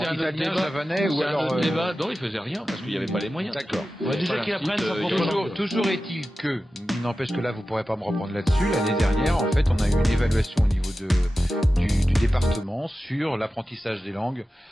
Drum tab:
CC |----------------|----------------|----------------|----------------|
HH |x--xx--xx--xx--x|x--xx--xx--xx--x|x--xx--xx--xx--x|x--xx--x--------|
SH |----------------|----------------|----------------|----------------|
SD |----o-------o---|----o-------o---|----o-------o---|----o-----------|
BD |----------------|----------------|----------------|----------------|

CC |x---------------|----------------|
HH |xxoxxxoxxxoxxxox|xxoxxxoxxxoxxxox|
SH |x-xxx-xxx-xxx-xx|x-xxx-xxx-xxx-xx|
SD |----o-------o---|----o-------o---|
BD |o---o---o---o---|oo--o---o---o---|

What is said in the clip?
c'est un autre Italien, débat. javanais, ou un alors, autre euh, débat. Non, il faisait rien parce qu'il n'y avait pas les moyens. D'accord. Ouais, déjà Voilà, qu'il apprenne sa euh, a- Toujours, toujours est-il que, il n'empêche que là, vous pourrez pas me reprendre là-dessus. L'année dernière, en fait, on a eu une évaluation au niveau de, du, du département sur l'apprentissage des langues,